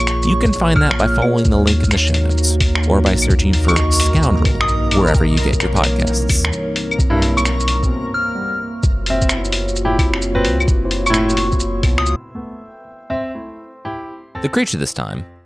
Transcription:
Already playing: A#1 A#3 F4 G#4 C#5
0.00 C#6
0.07 finger snap, shaker
0.22 shaker
0.45 kick, shaker
0.53 shaker
0.76 F6, kick, claves
0.91 finger snap
0.99 shaker
1.22 claves
1.38 shaker
1.44 D#2 A#3 D#4 F#4 A#4, kick, shaker
1.67 open hi-hat
1.84 kick, shaker
1.91 finger snap, shaker
2.07 shaker
2.14 open hi-hat
2.30 shaker
2.38 shaker
2.60 kick, open hi-hat, claves
2.75 finger snap
2.83 shaker
3.06 A#1, open hi-hat
3.22 claves, shaker
3.30 D#2 D#5, kick, shaker
3.53 open hi-hat
3.68 C#6, claves, shaker
3.76 finger snap, shaker
3.92 shaker
4.00 open hi-hat
4.15 kick, shaker
4.22 shaker
4.45 A#1, kick, open hi-hat, claves
4.61 D#6, finger snap
4.68 shaker
4.91 open hi-hat, claves
5.07 shaker
5.14 B1 A#3 A#4 C#5, kick, shaker
5.37 open hi-hat
5.53 kick, shaker
5.60 finger snap, shaker
5.76 shaker
5.84 open hi-hat
6.00 shaker
6.07 B1, shaker
6.29 D#2, kick, open hi-hat, claves
6.45 finger snap
6.52 shaker
6.76 open hi-hat
6.91 claves, shaker
6.99 B1, kick, shaker
7.22 open hi-hat
7.37 C#6, claves, shaker
7.45 finger snap, shaker
7.60 shaker
7.68 open hi-hat
7.83 kick, shaker
8.14 F6
8.83 F#1 A#3 F4 F#4 C#5, kick, shaker
9.06 open hi-hat
9.21 kick, shaker
9.29 finger snap, shaker
9.44 shaker
9.52 open hi-hat
9.68 shaker
9.76 shaker
9.99 kick, open hi-hat, claves
10.14 finger snap
10.22 shaker
10.45 C#2, open hi-hat
10.60 claves, shaker
10.68 F#1, kick, shaker
10.91 open hi-hat
11.06 C#6, claves, shaker
11.14 finger snap, shaker
11.29 shaker
11.37 open hi-hat
11.52 kick, shaker
11.60 shaker
11.83 C#2, kick, open hi-hat, claves
11.98 D#6, finger snap
12.06 shaker

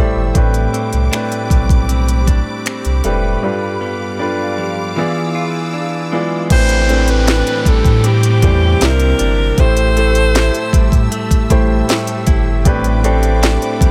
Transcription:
Already playing: A2 G3 A3 E4 G4 B4 C5 E5 G5 A5 E6
0.00 D5
0.16 G1
0.34 A1 A2 A3 C4 D4 G4 B4 B5 D6, kick, closed hi-hat
0.54 closed hi-hat
0.73 C4, closed hi-hat
0.93 C2, closed hi-hat
1.12 A2 A3 C4 D4 G4 B4, finger snap, closed hi-hat
1.32 closed hi-hat
1.50 B1 G3, kick, closed hi-hat
1.69 kick, closed hi-hat
1.89 C4, closed hi-hat
2.08 closed hi-hat
2.27 D4, kick, closed hi-hat
2.66 C4, finger snap, closed hi-hat
2.85 C2, closed hi-hat
3.04 F1 A2 G3 A3 C4 D4 G4 B4, closed hi-hat
3.42 G2 G3 D4 F4 A4 B4 F5 D6
3.81 B3
4.19 G3 D4 F4 A4 B4
4.58 F3
4.96 E3 B3 F4 G#4 D5 E6
5.35 F4
5.73 D4
6.12 E3 G#3 B3 F4 G#4 D5
6.50 A1 A2 E3 C4 D4 G4 B4 C5 G5 B5 D6, kick, closed hi-hat, crash, downlifter
6.69 closed hi-hat
6.88 A2 E3 C4 D4 G4 B4, closed hi-hat
7.08 B4, closed hi-hat
7.27 D4, snare, closed hi-hat
7.47 closed hi-hat
7.66 A1 G3 A4, kick, closed hi-hat
7.85 A2, kick, closed hi-hat
8.04 C4 G4, closed hi-hat
8.23 closed hi-hat
8.42 E2 A2 E3 G3 C4 D4 G4 C5, kick, closed hi-hat
8.81 C2 C3 A#3 D4 E4 A#4 E5 A#5, snare, closed hi-hat
8.89 C5
9.00 closed hi-hat
9.19 G1 D4, closed hi-hat
9.58 A1 A2 A3 E4 G4 C5 E5 A5 E6, kick, closed hi-hat
9.77 closed hi-hat
9.96 A2 A3 E4 G4 A4, closed hi-hat
10.15 closed hi-hat
10.35 E4, snare, closed hi-hat
10.55 closed hi-hat
10.73 A1 G3, kick, closed hi-hat
10.92 A2, kick, closed hi-hat
11.12 A3, closed hi-hat
11.31 kick, closed hi-hat
11.50 A1 A2 G3 A3 E4 G4 C5, kick, closed hi-hat
11.88 A3, snare, closed hi-hat
12.07 closed hi-hat
12.27 G1 E4, kick, closed hi-hat
12.65 A1 A2 A3 C4 D4 G4 B4 C5 B5 D6, kick, closed hi-hat
12.84 closed hi-hat
13.04 A2 A3 C4 D4 G4 A4, closed hi-hat
13.23 closed hi-hat
13.43 D4, snare, closed hi-hat
13.62 closed hi-hat
13.81 A1 G3, kick, closed hi-hat

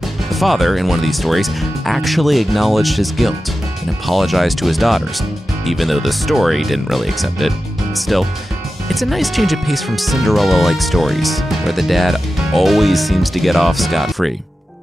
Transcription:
0.03 G#1, snare, closed hi-hat, high conga, shekere
0.18 G#3 C4 F#4, kick, snare, closed hi-hat, shekere
0.31 G#1 D#3, closed hi-hat, high conga, claves, shekere
0.47 G#3 C4 F#4, closed hi-hat, shekere
0.60 C2 F#3, kick, closed hi-hat, high conga, low conga, claves, shekere
0.76 muted fingered electric bass stroke, closed hi-hat, shekere
0.89 D#2 D#3 A#3 C#4 F#4, kick, snare, closed hi-hat, high conga, shekere
1.04 C#3, snare, closed hi-hat, claves, shekere
1.18 kick, snare, closed hi-hat, shekere
1.32 D#3 C#4 F#4, snare, closed hi-hat, high conga, shekere
1.47 D#2, snare, closed hi-hat, claves, shekere
1.61 D#3 C#4 F#4, kick, snare, closed hi-hat, high conga, shekere
1.75 C#3, closed hi-hat, low conga, shekere
1.90 D#3 C#4 F#4, shekere
2.04 D#3, closed hi-hat, high conga, low conga, claves, shekere
2.18 C#3, shekere
2.32 snare, closed hi-hat, high conga, shekere
2.48 F#4, kick, snare, closed hi-hat, shekere
2.60 C3, closed hi-hat, high conga, claves, shekere
2.76 D#3 C#4 F#4, shekere
2.89 D#2, kick, closed hi-hat, high conga, low conga, claves, shekere
3.06 D#3, snare, closed hi-hat, shekere
3.18 D#3 F#3 A#3 C#4 F#4, kick, closed hi-hat, high conga, shekere
3.34 closed hi-hat, claves, shekere
3.47 C#2 D#3, kick, snare, closed hi-hat, low conga, shekere
3.62 C#4 F#4, snare, closed hi-hat, high conga, shekere
3.76 closed hi-hat, claves, shekere
3.91 C#4 F#4, kick, closed hi-hat, high conga, shekere
4.05 open hi-hat, high conga, low conga, shekere
4.20 D#2 F#3 C#4 F#4, shekere
4.33 closed hi-hat, high conga, low conga, claves, shekere
4.49 C#3, kick, closed hi-hat, shekere
4.62 D#2, snare, closed hi-hat, high conga, shekere
4.78 C#4 F#4, kick, snare, closed hi-hat, shekere
4.91 D#2, muted clean electric guitar stroke, closed hi-hat, high conga, claves, shekere
5.06 C#4 F#4, snare, closed hi-hat, shekere
5.20 G#2 F#3, kick, snare, closed hi-hat, high conga, low conga, claves, shekere
5.36 muted fingered electric bass stroke, closed hi-hat, shekere
5.49 G#1 D#3 G#3 C4 F#4, kick, closed hi-hat, high conga, shekere
5.64 C#3, closed hi-hat, claves, shekere
5.77 kick, snare, closed hi-hat, low conga, shekere
5.92 D#3 G#3 C4 F#4, closed hi-hat, high conga, shekere
6.06 G#1, closed hi-hat, claves, shekere
6.20 D#3 G#3 C4 F#4, kick, snare, closed hi-hat, high conga, shekere
6.34 C#3, closed hi-hat, low conga, shekere
6.49 G#2 G#3 C4 F#4, high conga, shekere
6.63 D#3, closed hi-hat, high conga, claves, shekere
6.79 C#3, shekere
6.91 snare, closed hi-hat, high conga, shekere
7.08 G#3 C4 F#4, kick, snare, closed hi-hat, shekere
7.20 F2, closed hi-hat, high conga, claves, shekere
7.36 G#2 D#3 G#3 C4 F#4, snare, shekere
7.49 G#1, kick, closed hi-hat, high conga, low conga, claves, shekere
7.65 D#3, closed hi-hat, shekere
7.78 G#2 D#3 F#3 C4 F#4, muted clean electric guitar stroke, kick, closed hi-hat, high conga, shekere
7.93 closed hi-hat, claves, shekere
8.06 F#1, muted clean electric guitar stroke, kick, snare, closed hi-hat, low conga, shekere
8.22 G#3 C4 F#4, snare, closed hi-hat, high conga, shekere
8.35 closed hi-hat, claves, shekere
8.50 G#3 C4 F#4, kick, closed hi-hat, high conga, shekere
8.64 open hi-hat, high conga, low conga, shekere
8.79 G#1 F#3 G#3 C4 F#4, high conga, shekere
8.93 closed hi-hat, high conga, low conga, claves, shekere
9.08 C#3, kick, closed hi-hat, shekere
9.21 G#1 F#4, snare, closed hi-hat, high conga, shekere
9.36 G#3 C4 F#4, kick, snare, closed hi-hat, shekere
9.51 D#3
9.65 G#3 C4 F#4
9.79 F#3 G#4
10.07 D#2 D#3 A#3 C#4 F#4 A#4, kick, ride bell, shekere
10.12 A#4
10.23 C#3, snare, high conga, claves, shekere
10.36 snare, ride bell, high conga, shekere
10.40 A#4
10.51 D#3 A#3 C#4 F#4, kick, snare, ride bell, high conga, shekere
10.64 ride bell, high conga, claves, shekere
10.80 D#2 D#3, kick, shekere
10.93 C#3, muted fingered electric bass stroke, kick, open hi-hat, low conga, shekere
10.97 D#4
11.09 D#3, snare, ride bell, shekere
11.22 D#3 A#3 C#4 F#4, ride bell, claves, shekere
11.38 C#3, kick, high conga, shekere
11.50 D#2 D#3 A#3 C#4 F#4, snare, ride bell, high conga, low conga, shekere
11.66 snare, ride bell, shekere
11.79 D#3, ride bell, high conga, claves, shekere
11.95 D#3 A#3 C#4 F#4, kick, snare, shekere
12.08 C#2, open hi-hat, low conga, claves, shekere
12.23 D#3, snare, ride bell, shekere
12.37 D#2 F#3 A#3 C#4 F#4, muted clean electric guitar stroke, kick, ride bell, low conga, shekere
12.52 snare, high conga, claves, shekere
12.65 D#3 D#4, snare, ride bell, high conga, shekere
12.81 D#3 A#3 C#4 F#4, kick, snare, shekere
12.94 snare, ride bell, high conga, claves, shekere
13.09 D#2, kick, high conga, shekere
13.22 muted fingered electric bass stroke, kick, open hi-hat, low conga, shekere
13.38 D#3 F#3, snare, ride bell, shekere
13.52 D#3 A#3 F#4, muted clean electric guitar stroke, ride bell, claves, shekere
13.66 C#3, kick, high conga, shekere
13.79 D#2 D#3 A#3 C#4 F#4, snare, ride bell, high conga, low conga, shekere
13.96 snare, shekere
14.08 D#3, ride bell, high conga

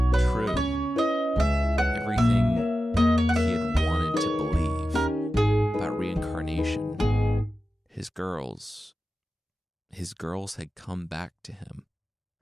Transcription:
Already playing: B1 F#3
0.12 F#4 B4 C#5
0.47 D#5
0.53 C#2 C#4 C#5
0.96 E4 B4 C#5 D#5
1.36 C#2 G#3 E5
1.78 B4 C#5 E5 F#5
2.16 A#1 A#3 E5
2.56 A#4 C#5 E5
2.94 E2 A#3 D#5
3.18 C#5
3.29 F#5
3.35 A#4 C#5 E5
3.74 D#2 D#3 D#5
4.14 D#4 G#4 B4 C#5
4.53 D#2 D#3
4.94 C#4 D#4 G4 A#4
5.34 G#1 G#3 G#4
5.74 D#4 G#4 B4
6.16 D#2 D#3
6.57 D#4 G#4 B4
6.98 G#1 G#2 D#3 G#3 B3 D#4 G#4

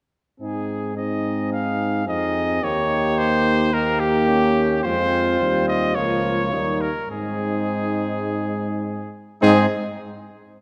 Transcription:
0.40 G#2 C4 D#4 G#4
0.96 C4 D#4 G#4 D#5
1.52 F5
2.07 F2 C4 D#4 G#4 D#5
2.62 D#2 A#3 D#4 G4 C#5
3.18 C5
3.73 A#3 D#4 G4 A#4
4.00 G4
4.28 C#4
4.83 F2 G#3 C4 F4 C5
5.40 D#2 G3
5.68 D#5
5.95 C#2 F3 A#3 F4 C#5
6.52 D#2 G3 A#3 D#4
6.81 A#4
7.09 G#2 G#3 C4 D#4 G#4
9.41 G#2 G#3 C4 D#4 G#4

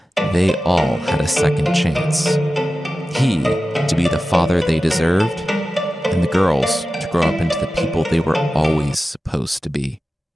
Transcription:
0.17 G2 D4 D5
0.49 C5
0.78 A#2 A#4
1.08 C3 A4
1.37 D3 G4
1.66 F3 F4
1.95 D#3 D#4 G4
2.26 D3 A#4
2.56 C3 A4
2.85 G4
3.15 A#2 A#4
3.45 A2 D#5
3.75 C#3 C#4 E5
4.05 D5
4.34 E3 C#5
4.62 B4
4.91 F#3 A#4
5.20 A4
5.49 G3 D4 A#4
5.77 D5
6.05 A3 C5
6.35 A#4
6.63 A#3 D5
6.94 G5
7.22 G3 E4 E5
7.50 D5
7.77 E3 C5
8.05 A#4
8.35 C#3 A4
8.65 G4

